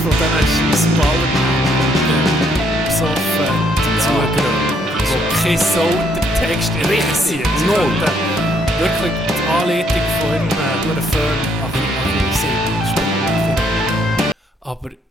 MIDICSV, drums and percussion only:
0, 0, Header, 1, 2, 480
1, 0, Start_track
1, 0, Key_signature, 0, "minor"
1, 0, Tempo, 612245
1, 91, Time_signature, 4, 2, 24, 8
1, 11227, End_track
2, 0, Start_track
2, 0, Title_t, "Drums"
2, 89, Note_on_c, 9, 49, 82
2, 90, Note_on_c, 9, 36, 103
2, 167, Note_off_c, 9, 49, 0
2, 168, Note_off_c, 9, 36, 0
2, 330, Note_on_c, 9, 36, 108
2, 331, Note_on_c, 9, 49, 66
2, 408, Note_off_c, 9, 36, 0
2, 409, Note_off_c, 9, 49, 0
2, 568, Note_on_c, 9, 49, 88
2, 573, Note_on_c, 9, 38, 110
2, 646, Note_off_c, 9, 49, 0
2, 652, Note_off_c, 9, 38, 0
2, 807, Note_on_c, 9, 36, 112
2, 807, Note_on_c, 9, 49, 64
2, 885, Note_off_c, 9, 36, 0
2, 885, Note_off_c, 9, 49, 0
2, 1052, Note_on_c, 9, 38, 70
2, 1131, Note_off_c, 9, 38, 0
2, 1292, Note_on_c, 9, 38, 76
2, 1370, Note_off_c, 9, 38, 0
2, 1411, Note_on_c, 9, 38, 70
2, 1489, Note_off_c, 9, 38, 0
2, 1529, Note_on_c, 9, 38, 95
2, 1608, Note_off_c, 9, 38, 0
2, 1770, Note_on_c, 9, 38, 105
2, 1848, Note_off_c, 9, 38, 0
2, 1890, Note_on_c, 9, 38, 88
2, 1969, Note_off_c, 9, 38, 0
2, 2002, Note_on_c, 9, 51, 75
2, 2003, Note_on_c, 9, 36, 100
2, 2081, Note_off_c, 9, 36, 0
2, 2081, Note_off_c, 9, 51, 0
2, 2242, Note_on_c, 9, 51, 59
2, 2321, Note_off_c, 9, 51, 0
2, 2478, Note_on_c, 9, 51, 84
2, 2484, Note_on_c, 9, 38, 104
2, 2557, Note_off_c, 9, 51, 0
2, 2562, Note_off_c, 9, 38, 0
2, 2714, Note_on_c, 9, 51, 71
2, 2792, Note_off_c, 9, 51, 0
2, 2952, Note_on_c, 9, 51, 82
2, 2957, Note_on_c, 9, 36, 100
2, 3030, Note_off_c, 9, 51, 0
2, 3036, Note_off_c, 9, 36, 0
2, 3198, Note_on_c, 9, 51, 62
2, 3276, Note_off_c, 9, 51, 0
2, 3433, Note_on_c, 9, 51, 89
2, 3438, Note_on_c, 9, 38, 120
2, 3511, Note_off_c, 9, 51, 0
2, 3517, Note_off_c, 9, 38, 0
2, 3677, Note_on_c, 9, 51, 66
2, 3755, Note_off_c, 9, 51, 0
2, 3917, Note_on_c, 9, 36, 90
2, 3917, Note_on_c, 9, 51, 90
2, 3995, Note_off_c, 9, 36, 0
2, 3995, Note_off_c, 9, 51, 0
2, 4158, Note_on_c, 9, 51, 70
2, 4236, Note_off_c, 9, 51, 0
2, 4395, Note_on_c, 9, 51, 97
2, 4401, Note_on_c, 9, 38, 111
2, 4474, Note_off_c, 9, 51, 0
2, 4479, Note_off_c, 9, 38, 0
2, 4638, Note_on_c, 9, 51, 73
2, 4717, Note_off_c, 9, 51, 0
2, 4878, Note_on_c, 9, 51, 99
2, 4879, Note_on_c, 9, 36, 102
2, 4956, Note_off_c, 9, 51, 0
2, 4957, Note_off_c, 9, 36, 0
2, 5124, Note_on_c, 9, 51, 60
2, 5202, Note_off_c, 9, 51, 0
2, 5361, Note_on_c, 9, 51, 97
2, 5366, Note_on_c, 9, 38, 116
2, 5439, Note_off_c, 9, 51, 0
2, 5445, Note_off_c, 9, 38, 0
2, 5602, Note_on_c, 9, 51, 70
2, 5681, Note_off_c, 9, 51, 0
2, 5838, Note_on_c, 9, 51, 88
2, 5840, Note_on_c, 9, 36, 99
2, 5917, Note_off_c, 9, 51, 0
2, 5918, Note_off_c, 9, 36, 0
2, 6078, Note_on_c, 9, 51, 66
2, 6156, Note_off_c, 9, 51, 0
2, 6322, Note_on_c, 9, 51, 82
2, 6328, Note_on_c, 9, 38, 110
2, 6401, Note_off_c, 9, 51, 0
2, 6406, Note_off_c, 9, 38, 0
2, 6562, Note_on_c, 9, 51, 61
2, 6640, Note_off_c, 9, 51, 0
2, 6803, Note_on_c, 9, 36, 103
2, 6805, Note_on_c, 9, 51, 89
2, 6881, Note_off_c, 9, 36, 0
2, 6883, Note_off_c, 9, 51, 0
2, 7044, Note_on_c, 9, 51, 59
2, 7123, Note_off_c, 9, 51, 0
2, 7282, Note_on_c, 9, 51, 95
2, 7287, Note_on_c, 9, 38, 111
2, 7360, Note_off_c, 9, 51, 0
2, 7366, Note_off_c, 9, 38, 0
2, 7525, Note_on_c, 9, 51, 66
2, 7603, Note_off_c, 9, 51, 0
2, 7759, Note_on_c, 9, 51, 84
2, 7763, Note_on_c, 9, 36, 103
2, 7837, Note_off_c, 9, 51, 0
2, 7841, Note_off_c, 9, 36, 0
2, 8003, Note_on_c, 9, 51, 65
2, 8081, Note_off_c, 9, 51, 0
2, 8239, Note_on_c, 9, 51, 97
2, 8244, Note_on_c, 9, 38, 116
2, 8317, Note_off_c, 9, 51, 0
2, 8323, Note_off_c, 9, 38, 0
2, 8487, Note_on_c, 9, 51, 70
2, 8566, Note_off_c, 9, 51, 0
2, 8723, Note_on_c, 9, 36, 103
2, 8723, Note_on_c, 9, 51, 90
2, 8801, Note_off_c, 9, 51, 0
2, 8802, Note_off_c, 9, 36, 0
2, 8967, Note_on_c, 9, 51, 65
2, 9045, Note_off_c, 9, 51, 0
2, 9212, Note_on_c, 9, 48, 67
2, 9290, Note_off_c, 9, 48, 0
2, 9448, Note_on_c, 9, 45, 78
2, 9526, Note_off_c, 9, 45, 0
2, 9564, Note_on_c, 9, 36, 86
2, 9643, Note_off_c, 9, 36, 0
2, 9686, Note_on_c, 9, 36, 86
2, 9687, Note_on_c, 9, 51, 84
2, 9764, Note_off_c, 9, 36, 0
2, 9765, Note_off_c, 9, 51, 0
2, 9929, Note_on_c, 9, 51, 65
2, 10007, Note_off_c, 9, 51, 0
2, 10164, Note_on_c, 9, 51, 95
2, 10170, Note_on_c, 9, 38, 111
2, 10243, Note_off_c, 9, 51, 0
2, 10248, Note_off_c, 9, 38, 0
2, 10406, Note_on_c, 9, 51, 64
2, 10485, Note_off_c, 9, 51, 0
2, 10641, Note_on_c, 9, 51, 89
2, 10642, Note_on_c, 9, 36, 96
2, 10720, Note_off_c, 9, 36, 0
2, 10720, Note_off_c, 9, 51, 0
2, 10885, Note_on_c, 9, 51, 66
2, 10964, Note_off_c, 9, 51, 0
2, 11121, Note_on_c, 9, 51, 96
2, 11127, Note_on_c, 9, 38, 114
2, 11199, Note_off_c, 9, 51, 0
2, 11205, Note_off_c, 9, 38, 0
2, 11227, End_track
0, 0, End_of_file